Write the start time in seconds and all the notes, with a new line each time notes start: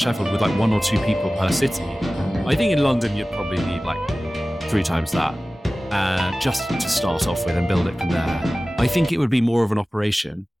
Already playing: C3 G3 C4 D4 G4 C5 E5
0.18 A2, tambourine
0.26 D5
0.43 C2 G3 C4 B4, snare, ride, tambourine
0.58 tambourine
0.71 F#1 C5
0.95 G1 G2 D3 G3 C4 D4 G4 C5, kick, ride, tambourine
1.10 tambourine
1.22 F2
1.36 tambourine
1.47 G1 G3 C4 D4 G4, snare, ride
1.61 tambourine
1.74 G1, tambourine
1.99 G1 G3 C4 D4 G4, snare, tambourine
2.14 tambourine
2.18 mid tom
2.26 G2, tambourine
2.35 floor tom
2.39 tambourine
2.52 G1 G2 D3 G3 B3 D4 G4, kick, ride
2.78 ride
3.04 G1 G3 B3 D4 G4, ride
3.30 G1 D5
3.56 G1 G3 B3 D4 G4 E5, snare, ride
3.82 G1 B4
4.09 D#2 D#3 G3 A#3 D#4 G4 D#5, kick, ride
4.25 D5
4.34 D#2, ride
4.60 D#2 G3 A#3 D#4 G4 D#5, ride
5.12 A#1 G3 A#3 D#4 G4, snare, ride
5.64 C2 C3 G3 C4 E4 G4, kick, ride
5.91 ride
6.16 C2 G3 C4 E4 G4 B5, ride
6.33 A5
6.42 C2 C4 E4 G4
6.46 G5
6.59 E5
6.69 C2 G3 C4 E4 G4, snare, ride
6.74 G5
6.85 E5
6.95 C2 D5
7.10 A#4
7.21 A#1 A#2 D3 F3 A#3 D4 A#4 D5, kick, ride
7.48 A#1 F5, ride
7.72 A#1 F3 A#3 D4 A#4, snare
8.01 G5
8.09 snare
8.15 E5
8.25 F1 F3 A#3 D4 A#4 G5, snare
8.42 E5, snare
8.55 G5
8.67 E5
8.77 G1 G2 D3 G3 B3 D4 G4 B4, kick, ride, tambourine
9.04 ride